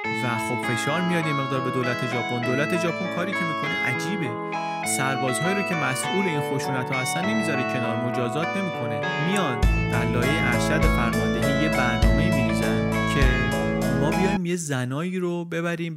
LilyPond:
<<
  \new Staff \with { instrumentName = "Overdriven electric guitar" } { \time 4/4 \key a \major \tempo 4 = 100 a'4 gis'4 cis''4 e''8 fis''8 | e''8. d''8. cis''8 gis'4. gis''8 | fis''8. e''8. d''8 a'4. fis''8 | e''2 d''4 gis'4 |
a'4 gis'4 cis''8 d''8 e''8 fis''8 | e''8. d''8. cis''8 gis'4. gis''8 | }
  \new Staff \with { instrumentName = "Felt piano" } { \time 4/4 \key a \major r1 | r1 | r1 | r1 |
e''4 e''8 cis''8 b'8 a'8 cis''4 | cis''4 a'4 r8 cis''4 r8 | }
  \new Staff \with { instrumentName = "Clean electric guitar" } { \time 4/4 \key a \major a,8 e'8 cis'8 e'8 cis'8 e8 gis8 e'8 | a,8 e'8 cis'8 e'8 cis'8 e8 gis8 e'8 | a,8 fis'8 b8 fis'8 b8 d8 fis8 fis'8 | a,8 fis'8 b8 fis'8 b8 d8 fis8 fis'8 |
a,8 e'8 cis'8 e'8 cis'8 e8 gis8 e'8 | a,8 e'8 cis'8 e'8 cis'8 e8 gis8 e'8 | }
  \new Staff \with { instrumentName = "Fingered electric bass" } { \clef bass \time 4/4 \key a \major r1 | r1 | r1 | r1 |
a,,1 | a,,1 | }
  \new DrumStaff \with { instrumentName = "Drums" } \drummode { \time 4/4 r4 r4 r4 r4 | r4 r4 r4 r4 | r4 r4 r4 r4 | r4 r4 r4 r4 |
<hh bd>8 hh8 hh8 hh8 <hh bd>8 hh8 hh8 hh8 | <hh bd>8 hh8 hh8 hh8 <hh bd>8 hh8 hh8 hh8 | }
>>